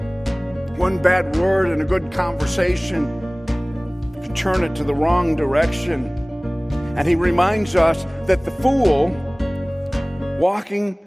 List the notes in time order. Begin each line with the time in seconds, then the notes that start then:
0.00 G#1 A#3 C#4 G#4 C#5
0.25 A#1 F#3 A#3 C#4 G#4 C#5, kick, clap
0.53 F1 A#3 C#4 G#4 C#5
0.66 A#3 G#4 C#5
0.80 F#1 F#3 A#3 C#4 G#4 C#5, kick
1.07 A#3 C#4 G#4 C#5
1.34 F#1 F#3 A#3 C#4 G#4 C#5, kick, clap
1.61 A#3 C#4 G#4 C#5
1.88 kick
2.00 A#3 G#4 C#5
2.13 G#1 A#3 C#4 G#4 C#5
2.41 A#1 F#3 A#3 C#4 G#4 C#5, kick, clap
2.67 A#1 A#3 D4 F4 D5, kick
2.81 D4 F4 D5
2.94 A#3 D4 F4 D5
3.20 A#3 D4 F4 D5
3.47 A#1 A#3 D4 F4 D5, kick, clap
3.73 A#3 D4 F4 D5
3.86 D4 F4 D5
4.03 kick
4.15 D4 F4 D5
4.28 A#1 A#3 D4 F4 D5
4.42 D4 F4 D5
4.55 B1 A#3 D4 F4 D5, kick, clap
4.83 G#1 A#3 D4 F4 D5
4.96 D4 F4 D5
5.09 A#1 A#3 D4 F4 D5, kick
5.35 A#3 D4 F4 D5
5.61 A#1 A#3 D4 F4 D5, kick, clap
5.89 A#3 D4 F4 D5
6.02 D4 F4 D5
6.17 kick
6.29 D4 F4 D5
6.43 B1 A#3 D4 F4 D5
6.70 D2 A#3 D4 F4 D5, kick, snare
6.84 high tom
6.97 F1 A#3 D4 F4 D5, mid tom
7.10 D4 F4 D5, floor tom
7.23 F#1 F#3 A#3 C#4 G#4 C#5, kick
7.50 A#3 C#4 G#4 C#5
7.77 F#1 F#3 A#3 C#4 G#4 C#5, kick, clap
8.04 A#3 C#4 G#4 C#5
8.18 A#3 G#4 C#5
8.32 kick
8.44 A#3 G#4 C#5
8.58 G#1 A#3 C#4 G#4 C#5
8.85 A#1 F#3 A#3 C#4 G#4 C#5, kick, clap
9.12 F1 A#3 C#4 G#4 C#5
9.25 A#3 G#4 C#5
9.39 F#1 F#3 A#3 C#4 G#4 C#5, kick
9.66 A#3 C#4 G#4 C#5
9.93 F#1 F#3 A#3 C#4 G#4 C#5, kick, clap
10.19 A#3 C#4 G#4 C#5